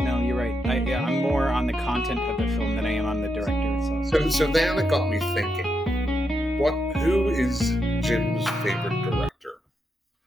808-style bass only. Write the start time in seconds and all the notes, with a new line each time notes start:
0.00 B1
0.64 A#1
0.97 F3
1.30 A#1
2.38 A#1
3.47 A#1
4.12 F#1
4.78 F#2
5.86 B1
6.95 B1
7.60 A#1
8.25 F3
9.12 A#1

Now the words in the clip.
No, you're right. I, yeah, I'm more on the content of the film than I am on the director itself. So, so then it got me thinking. What? Who is Jim's favorite director?